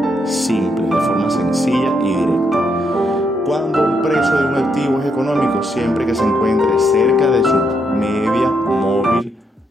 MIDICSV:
0, 0, Header, 1, 3, 480
1, 0, Start_track
1, 0, Tempo, 886263
1, 501, Tempo, 819672
1, 981, Tempo, 806452
1, 1450, Time_signature, 4, 2, 24, 8
1, 3381, Tempo, 839161
1, 4341, Tempo, 795756
1, 5411, End_track
2, 0, Start_track
2, 0, Title_t, "French horn"
2, 0, Program_c, 0, 60
2, 27, Note_on_c, 0, 60, 43
2, 272, Note_on_c, 0, 64, 48
2, 280, Note_off_c, 0, 60, 0
2, 512, Note_on_c, 0, 62, 39
2, 521, Note_off_c, 0, 64, 0
2, 749, Note_on_c, 0, 60, 45
2, 758, Note_off_c, 0, 62, 0
2, 986, Note_on_c, 0, 62, 44
2, 995, Note_off_c, 0, 60, 0
2, 1217, Note_on_c, 0, 64, 50
2, 1226, Note_off_c, 0, 62, 0
2, 1460, Note_on_c, 0, 65, 48
2, 1469, Note_off_c, 0, 64, 0
2, 1692, Note_off_c, 0, 65, 0
2, 1706, Note_on_c, 0, 67, 57
2, 1944, Note_on_c, 0, 65, 51
2, 1953, Note_off_c, 0, 67, 0
2, 2191, Note_on_c, 0, 64, 55
2, 2200, Note_off_c, 0, 65, 0
2, 2429, Note_on_c, 0, 62, 47
2, 2438, Note_off_c, 0, 64, 0
2, 2669, Note_on_c, 0, 60, 47
2, 2678, Note_off_c, 0, 62, 0
2, 2894, Note_off_c, 0, 60, 0
2, 2897, Note_on_c, 0, 62, 51
2, 3208, Note_off_c, 0, 62, 0
2, 3379, Note_on_c, 0, 64, 52
2, 3609, Note_on_c, 0, 67, 66
2, 3618, Note_off_c, 0, 64, 0
2, 4345, Note_on_c, 0, 60, 52
2, 4354, Note_off_c, 0, 67, 0
2, 4837, Note_on_c, 0, 64, 53
2, 4846, Note_off_c, 0, 60, 0
2, 5073, Note_on_c, 0, 67, 58
2, 5082, Note_off_c, 0, 64, 0
2, 5300, Note_off_c, 0, 67, 0
2, 5303, Note_on_c, 0, 65, 58
2, 5411, Note_off_c, 0, 65, 0
2, 5411, End_track
3, 0, Start_track
3, 0, Title_t, "Grand piano"
3, 0, Program_c, 1, 0
3, 0, Control_c, 1, 64, 127
3, 0, Note_on_c, 1, 41, 42
3, 0, Note_on_c, 1, 53, 29
3, 0, Note_on_c, 1, 57, 29
3, 0, Note_on_c, 1, 60, 32
3, 0, Note_on_c, 1, 70, 45
3, 0, Note_on_c, 1, 82, 56
3, 16, Note_on_c, 1, 81, 53
3, 22, Note_on_c, 1, 69, 44
3, 240, Note_off_c, 1, 53, 0
3, 243, Note_off_c, 1, 57, 0
3, 243, Note_off_c, 1, 60, 0
3, 266, Note_on_c, 1, 53, 28
3, 268, Note_on_c, 1, 57, 30
3, 269, Note_on_c, 1, 60, 34
3, 480, Note_off_c, 1, 69, 0
3, 483, Note_off_c, 1, 53, 0
3, 484, Note_off_c, 1, 57, 0
3, 484, Note_off_c, 1, 60, 0
3, 494, Note_on_c, 1, 86, 73
3, 499, Note_off_c, 1, 81, 0
3, 501, Note_on_c, 1, 36, 35
3, 502, Note_on_c, 1, 74, 50
3, 739, Note_off_c, 1, 36, 0
3, 747, Note_on_c, 1, 53, 29
3, 750, Note_on_c, 1, 57, 28
3, 750, Note_on_c, 1, 60, 35
3, 958, Note_off_c, 1, 74, 0
3, 967, Note_on_c, 1, 84, 52
3, 975, Note_on_c, 1, 72, 35
3, 977, Note_off_c, 1, 86, 0
3, 1192, Note_off_c, 1, 53, 0
3, 1193, Note_off_c, 1, 57, 0
3, 1193, Note_off_c, 1, 60, 0
3, 1220, Note_on_c, 1, 53, 32
3, 1221, Note_on_c, 1, 57, 30
3, 1224, Note_on_c, 1, 60, 35
3, 1423, Note_off_c, 1, 72, 0
3, 1429, Note_off_c, 1, 53, 0
3, 1429, Note_off_c, 1, 57, 0
3, 1431, Note_off_c, 1, 60, 0
3, 1442, Note_off_c, 1, 84, 0
3, 1442, Note_on_c, 1, 86, 72
3, 1451, Note_on_c, 1, 74, 54
3, 1453, Note_off_c, 1, 41, 0
3, 1453, Note_on_c, 1, 41, 42
3, 1459, Control_c, 1, 64, 0
3, 1463, Note_off_c, 1, 70, 0
3, 1464, Note_off_c, 1, 82, 0
3, 1545, Control_c, 1, 64, 127
3, 1682, Note_off_c, 1, 41, 0
3, 1688, Note_on_c, 1, 55, 32
3, 1690, Note_on_c, 1, 58, 30
3, 1695, Note_on_c, 1, 67, 35
3, 2150, Note_off_c, 1, 55, 0
3, 2150, Note_off_c, 1, 74, 0
3, 2151, Note_off_c, 1, 58, 0
3, 2153, Note_off_c, 1, 67, 0
3, 2168, Note_on_c, 1, 88, 66
3, 2169, Note_off_c, 1, 86, 0
3, 2175, Note_on_c, 1, 76, 49
3, 2180, Note_on_c, 1, 55, 31
3, 2180, Note_on_c, 1, 58, 31
3, 2184, Note_on_c, 1, 67, 34
3, 2397, Note_off_c, 1, 55, 0
3, 2397, Note_off_c, 1, 58, 0
3, 2399, Note_off_c, 1, 67, 0
3, 2401, Note_off_c, 1, 76, 0
3, 2404, Note_on_c, 1, 89, 70
3, 2411, Note_on_c, 1, 77, 55
3, 2415, Note_off_c, 1, 88, 0
3, 2416, Note_on_c, 1, 41, 36
3, 2650, Note_off_c, 1, 41, 0
3, 2652, Note_on_c, 1, 55, 29
3, 2656, Note_on_c, 1, 67, 33
3, 2657, Note_on_c, 1, 58, 32
3, 3110, Note_off_c, 1, 55, 0
3, 3110, Note_off_c, 1, 77, 0
3, 3113, Note_off_c, 1, 58, 0
3, 3113, Note_off_c, 1, 67, 0
3, 3129, Note_on_c, 1, 86, 63
3, 3130, Note_off_c, 1, 89, 0
3, 3135, Note_on_c, 1, 74, 45
3, 3136, Note_on_c, 1, 55, 33
3, 3138, Note_on_c, 1, 58, 34
3, 3142, Note_on_c, 1, 67, 35
3, 3356, Note_off_c, 1, 55, 0
3, 3357, Note_off_c, 1, 58, 0
3, 3359, Note_off_c, 1, 67, 0
3, 3363, Note_off_c, 1, 74, 0
3, 3376, Note_off_c, 1, 86, 0
3, 3378, Note_on_c, 1, 40, 42
3, 3390, Control_c, 1, 64, 0
3, 3503, Control_c, 1, 64, 127
3, 3608, Note_off_c, 1, 40, 0
3, 3609, Note_on_c, 1, 84, 65
3, 3615, Note_on_c, 1, 72, 52
3, 3618, Note_on_c, 1, 55, 34
3, 3620, Note_on_c, 1, 60, 30
3, 3622, Note_on_c, 1, 67, 32
3, 3833, Note_off_c, 1, 72, 0
3, 3845, Note_on_c, 1, 82, 64
3, 3847, Note_off_c, 1, 84, 0
3, 3849, Note_on_c, 1, 70, 46
3, 4071, Note_off_c, 1, 55, 0
3, 4073, Note_off_c, 1, 60, 0
3, 4074, Note_off_c, 1, 67, 0
3, 4098, Note_on_c, 1, 55, 34
3, 4099, Note_on_c, 1, 67, 36
3, 4101, Note_on_c, 1, 60, 32
3, 4318, Note_off_c, 1, 70, 0
3, 4321, Note_off_c, 1, 55, 0
3, 4321, Note_off_c, 1, 67, 0
3, 4322, Note_off_c, 1, 60, 0
3, 4335, Note_on_c, 1, 88, 74
3, 4339, Note_off_c, 1, 82, 0
3, 4342, Note_on_c, 1, 76, 50
3, 4345, Note_on_c, 1, 40, 39
3, 4584, Note_off_c, 1, 40, 0
3, 4595, Note_on_c, 1, 55, 29
3, 4601, Note_on_c, 1, 60, 33
3, 4602, Note_on_c, 1, 67, 31
3, 4805, Note_off_c, 1, 76, 0
3, 4824, Note_on_c, 1, 84, 67
3, 4825, Note_off_c, 1, 88, 0
3, 4832, Note_on_c, 1, 72, 46
3, 5044, Note_off_c, 1, 55, 0
3, 5047, Note_off_c, 1, 60, 0
3, 5047, Note_off_c, 1, 67, 0
3, 5068, Note_on_c, 1, 55, 31
3, 5073, Note_on_c, 1, 60, 32
3, 5075, Note_on_c, 1, 67, 39
3, 5280, Note_off_c, 1, 55, 0
3, 5280, Note_off_c, 1, 72, 0
3, 5283, Note_off_c, 1, 60, 0
3, 5284, Note_off_c, 1, 67, 0
3, 5297, Note_on_c, 1, 86, 75
3, 5300, Note_off_c, 1, 84, 0
3, 5305, Note_on_c, 1, 74, 54
3, 5307, Note_on_c, 1, 41, 47
3, 5313, Control_c, 1, 64, 0
3, 5411, Note_off_c, 1, 41, 0
3, 5411, Note_off_c, 1, 74, 0
3, 5411, Note_off_c, 1, 86, 0
3, 5411, End_track
0, 0, End_of_file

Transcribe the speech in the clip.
simple, de forma sencilla y directa cuando un precio de un activo es económico siempre que se encuentre cerca de su media móvil